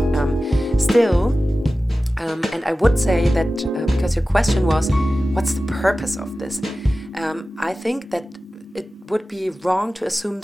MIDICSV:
0, 0, Header, 1, 6, 480
1, 0, Start_track
1, 0, Key_signature, -5, "major"
1, 0, Tempo, 762389
1, 1040, Time_signature, 4, 2, 24, 8
1, 1531, Tempo, 808625
1, 2491, Tempo, 858369
1, 6026, End_track
2, 0, Start_track
2, 0, Title_t, "Grand piano"
2, 0, Program_c, 0, 0
2, 0, Note_on_c, 0, 80, 102
2, 2471, Note_off_c, 0, 80, 0
2, 2979, Note_on_c, 0, 85, 66
2, 4759, Note_off_c, 0, 85, 0
2, 6026, End_track
3, 0, Start_track
3, 0, Title_t, "Tine electric piano"
3, 0, Program_c, 1, 4
3, 0, Control_c, 1, 64, 127
3, 0, Note_on_c, 1, 60, 63
3, 0, Note_on_c, 1, 63, 57
3, 0, Note_on_c, 1, 65, 59
3, 0, Note_on_c, 1, 68, 58
3, 0, Note_on_c, 1, 70, 70
3, 0, Note_on_c, 1, 72, 86
3, 0, Note_on_c, 1, 75, 64
3, 260, Note_off_c, 1, 60, 0
3, 264, Note_off_c, 1, 63, 0
3, 266, Note_off_c, 1, 65, 0
3, 269, Note_off_c, 1, 68, 0
3, 272, Note_off_c, 1, 70, 0
3, 320, Note_on_c, 1, 60, 68
3, 326, Note_on_c, 1, 63, 68
3, 331, Note_on_c, 1, 65, 66
3, 335, Note_on_c, 1, 68, 67
3, 343, Note_off_c, 1, 72, 0
3, 343, Note_on_c, 1, 72, 77
3, 1039, Note_off_c, 1, 60, 0
3, 1042, Note_off_c, 1, 63, 0
3, 1044, Note_off_c, 1, 65, 0
3, 1046, Note_off_c, 1, 68, 0
3, 1049, Control_c, 1, 64, 0
3, 1050, Note_off_c, 1, 72, 0
3, 1051, Note_off_c, 1, 75, 0
3, 1156, Control_c, 1, 64, 127
3, 1766, Note_on_c, 1, 58, 68
3, 1772, Note_on_c, 1, 61, 58
3, 1777, Note_on_c, 1, 65, 65
3, 1783, Note_on_c, 1, 68, 61
3, 1789, Note_on_c, 1, 72, 78
3, 1872, Note_off_c, 1, 58, 0
3, 1875, Note_off_c, 1, 61, 0
3, 1877, Note_off_c, 1, 65, 0
3, 1880, Note_off_c, 1, 68, 0
3, 1883, Note_off_c, 1, 72, 0
3, 1899, Note_on_c, 1, 58, 71
3, 1905, Note_on_c, 1, 61, 70
3, 1910, Note_on_c, 1, 65, 68
3, 1915, Note_on_c, 1, 68, 65
3, 1921, Note_on_c, 1, 72, 76
3, 2185, Note_off_c, 1, 58, 0
3, 2188, Note_off_c, 1, 61, 0
3, 2190, Note_off_c, 1, 65, 0
3, 2193, Note_off_c, 1, 68, 0
3, 2196, Note_off_c, 1, 72, 0
3, 2246, Note_on_c, 1, 58, 62
3, 2250, Note_on_c, 1, 61, 56
3, 2256, Note_on_c, 1, 65, 51
3, 2263, Note_on_c, 1, 68, 57
3, 2267, Note_on_c, 1, 72, 69
3, 2491, Note_off_c, 1, 58, 0
3, 2493, Note_off_c, 1, 61, 0
3, 2496, Note_off_c, 1, 65, 0
3, 2498, Control_c, 1, 64, 0
3, 2499, Note_off_c, 1, 68, 0
3, 2501, Note_off_c, 1, 72, 0
3, 2588, Control_c, 1, 64, 127
3, 2724, Note_on_c, 1, 56, 66
3, 2730, Note_on_c, 1, 62, 58
3, 2734, Note_on_c, 1, 64, 62
3, 2739, Note_on_c, 1, 66, 60
3, 2744, Note_on_c, 1, 71, 77
3, 2923, Note_off_c, 1, 56, 0
3, 2926, Note_off_c, 1, 62, 0
3, 2928, Note_off_c, 1, 64, 0
3, 2930, Note_off_c, 1, 66, 0
3, 2933, Note_off_c, 1, 71, 0
3, 2933, Note_on_c, 1, 56, 58
3, 2952, Note_on_c, 1, 61, 59
3, 2972, Control_c, 1, 64, 0
3, 2974, Note_on_c, 1, 63, 56
3, 2994, Note_on_c, 1, 65, 57
3, 3013, Note_on_c, 1, 60, 70
3, 3072, Control_c, 1, 64, 127
3, 4713, Note_off_c, 1, 56, 0
3, 4732, Note_off_c, 1, 61, 0
3, 4754, Note_off_c, 1, 63, 0
3, 4774, Note_off_c, 1, 65, 0
3, 4793, Note_off_c, 1, 60, 0
3, 6026, End_track
4, 0, Start_track
4, 0, Title_t, "Fingered electric bass"
4, 0, Program_c, 2, 33
4, 0, Note_on_c, 2, 29, 83
4, 235, Note_off_c, 2, 29, 0
4, 461, Note_on_c, 2, 32, 83
4, 543, Note_off_c, 2, 32, 0
4, 711, Note_on_c, 2, 29, 79
4, 809, Note_off_c, 2, 29, 0
4, 809, Note_on_c, 2, 32, 81
4, 998, Note_off_c, 2, 32, 0
4, 1045, Note_on_c, 2, 34, 86
4, 1346, Note_off_c, 2, 34, 0
4, 1779, Note_on_c, 2, 32, 74
4, 2158, Note_off_c, 2, 32, 0
4, 2389, Note_on_c, 2, 36, 74
4, 2474, Note_off_c, 2, 36, 0
4, 2498, Note_on_c, 2, 28, 73
4, 2598, Note_off_c, 2, 28, 0
4, 2627, Note_on_c, 2, 30, 61
4, 2709, Note_off_c, 2, 30, 0
4, 2731, Note_on_c, 2, 35, 74
4, 2920, Note_off_c, 2, 35, 0
4, 2967, Note_on_c, 2, 37, 72
4, 4747, Note_off_c, 2, 37, 0
4, 6026, End_track
5, 0, Start_track
5, 0, Title_t, "Muted fingered electric bass strokes"
5, 337, Note_on_c, 9, 29, 37
5, 399, Note_off_c, 9, 29, 0
5, 2253, Note_on_c, 9, 29, 36
5, 2313, Note_off_c, 9, 29, 0
5, 6026, End_track
6, 0, Start_track
6, 0, Title_t, "Drums"
6, 87, Note_on_c, 9, 42, 73
6, 150, Note_off_c, 9, 42, 0
6, 222, Note_on_c, 9, 42, 33
6, 285, Note_off_c, 9, 42, 0
6, 326, Note_on_c, 9, 42, 53
6, 331, Note_on_c, 9, 36, 78
6, 389, Note_off_c, 9, 42, 0
6, 394, Note_off_c, 9, 36, 0
6, 451, Note_on_c, 9, 42, 45
6, 514, Note_off_c, 9, 42, 0
6, 559, Note_on_c, 9, 42, 61
6, 560, Note_on_c, 9, 26, 77
6, 563, Note_on_c, 9, 38, 94
6, 622, Note_off_c, 9, 42, 0
6, 623, Note_off_c, 9, 26, 0
6, 626, Note_off_c, 9, 38, 0
6, 688, Note_on_c, 9, 42, 30
6, 707, Note_on_c, 9, 36, 83
6, 751, Note_off_c, 9, 42, 0
6, 770, Note_off_c, 9, 36, 0
6, 807, Note_on_c, 9, 42, 54
6, 870, Note_off_c, 9, 42, 0
6, 935, Note_on_c, 9, 42, 36
6, 998, Note_off_c, 9, 42, 0
6, 1043, Note_on_c, 9, 36, 99
6, 1043, Note_on_c, 9, 42, 75
6, 1106, Note_off_c, 9, 36, 0
6, 1106, Note_off_c, 9, 42, 0
6, 1192, Note_on_c, 9, 38, 31
6, 1255, Note_off_c, 9, 38, 0
6, 1291, Note_on_c, 9, 42, 56
6, 1354, Note_off_c, 9, 42, 0
6, 1419, Note_on_c, 9, 42, 45
6, 1428, Note_on_c, 9, 38, 30
6, 1482, Note_off_c, 9, 42, 0
6, 1491, Note_off_c, 9, 38, 0
6, 1528, Note_on_c, 9, 42, 71
6, 1531, Note_on_c, 9, 26, 78
6, 1534, Note_on_c, 9, 38, 95
6, 1588, Note_off_c, 9, 42, 0
6, 1590, Note_off_c, 9, 26, 0
6, 1593, Note_off_c, 9, 38, 0
6, 1770, Note_on_c, 9, 42, 56
6, 1776, Note_on_c, 9, 36, 87
6, 1830, Note_off_c, 9, 42, 0
6, 1835, Note_off_c, 9, 36, 0
6, 1902, Note_on_c, 9, 42, 39
6, 1961, Note_off_c, 9, 42, 0
6, 2013, Note_on_c, 9, 38, 44
6, 2018, Note_on_c, 9, 36, 77
6, 2073, Note_off_c, 9, 38, 0
6, 2078, Note_off_c, 9, 36, 0
6, 2389, Note_on_c, 9, 38, 48
6, 2448, Note_off_c, 9, 38, 0
6, 2733, Note_on_c, 9, 38, 78
6, 2789, Note_off_c, 9, 38, 0
6, 2857, Note_on_c, 9, 43, 71
6, 2913, Note_off_c, 9, 43, 0
6, 2964, Note_on_c, 9, 36, 82
6, 2966, Note_on_c, 9, 51, 59
6, 3020, Note_off_c, 9, 36, 0
6, 3022, Note_off_c, 9, 51, 0
6, 3934, Note_on_c, 9, 38, 45
6, 3990, Note_off_c, 9, 38, 0
6, 4060, Note_on_c, 9, 36, 63
6, 4116, Note_off_c, 9, 36, 0
6, 6026, End_track
0, 0, End_of_file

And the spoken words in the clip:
Um, still, um, and I would say that uh, because your question was, what's the purpose of this? Um, I think that it would be wrong to assume